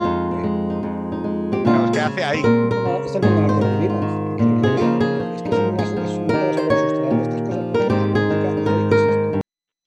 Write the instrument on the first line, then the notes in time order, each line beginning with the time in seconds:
nylon-string guitar
Already playing: G#3 C4 F4
0.04 F2 D#4
0.31 C4
0.43 G#3
0.70 D#4
0.83 F2
1.12 D#4
1.24 G#3
1.52 C4 G4
1.65 A#2 C#3 G#3 C4 F4
1.93 G#4
2.05 C#3
2.34 C4
2.44 A#2 A#4
2.71 A#4
2.85 C#3
3.22 G#2 D#3 C4 F4 G#4
3.49 C5
3.61 D#3 A#4
3.89 F4
4.02 D#3
4.39 A#2
4.63 C3 G#4
4.77 C#3 F3 F4
4.81 A#3 D#4
5.00 G#4
5.20 F3
5.45 D#4
5.52 A#4
5.56 G#2
5.79 G#4
5.96 F3
6.29 A#4
6.33 D#3 D#4 G4
6.57 C5
6.70 D#4 C#5
7.11 A#2 G4
7.51 F3
7.74 A#4
7.79 G3
7.89 G#2 D#3 C4 D#4 G4
8.15 G#4
8.30 D#3
8.57 D#4
8.66 G#2 A#4
8.91 A#4
9.08 G#2
9.33 G2